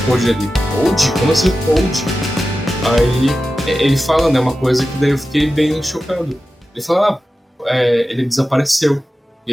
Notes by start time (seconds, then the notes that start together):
Already playing: G1 A3 B3 D4 G4 A4 B4
0.10 D4, closed hi-hat
0.25 G1 A4, closed hi-hat
0.40 closed hi-hat
0.55 G1 A3 B3 D4 G4 B4, kick, closed hi-hat
0.71 closed hi-hat
0.85 G1 A3 B3 D4 G4 B4, closed hi-hat
1.00 A3 B3 D4 G4 A4, closed hi-hat
1.16 G1 D4, snare, clap, tambourine
1.31 closed hi-hat
1.46 G1 B3, kick, closed hi-hat
1.61 closed hi-hat
1.76 D4, kick, snare
2.07 G1 A4, snare
2.22 snare
2.37 G1 D4, snare, clap
2.67 G1 A4, snare
2.83 snare
2.97 C2 E3 A3 C4 E4 G4 C5, kick, closed hi-hat
3.13 closed hi-hat
3.27 C2 A3 C4 E4 G4 C5, closed hi-hat
3.44 closed hi-hat
3.58 C2 A3, snare, clap, tambourine
3.74 closed hi-hat
3.88 C2 C4, closed hi-hat
4.04 closed hi-hat
4.19 A3, kick, closed hi-hat
4.34 closed hi-hat
4.49 C2 C4, closed hi-hat
4.64 closed hi-hat
4.79 C2 G4, snare, clap, tambourine
4.95 closed hi-hat
5.09 C2 C4, closed hi-hat
5.25 closed hi-hat
5.40 D2 A3 D4 F#4 A4, kick, closed hi-hat
5.56 closed hi-hat
5.70 D2 D4 F#4 C5, closed hi-hat
5.86 closed hi-hat
6.00 D2 A3, snare, clap, tambourine
6.16 closed hi-hat
6.31 D2 D4, kick, closed hi-hat
6.46 closed hi-hat
6.61 A3, kick, snare
6.92 D2 D4, high tom
7.22 D2 E4, clap
7.37 F#4, mid tom
7.52 D2 D4, floor tom
7.68 floor tom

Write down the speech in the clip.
Code ali. Code? Como assim o Code? Aí ele fala, né, uma coisa que daí eu fiquei bem chocado. Ele fala, ah, é, ele desapareceu. E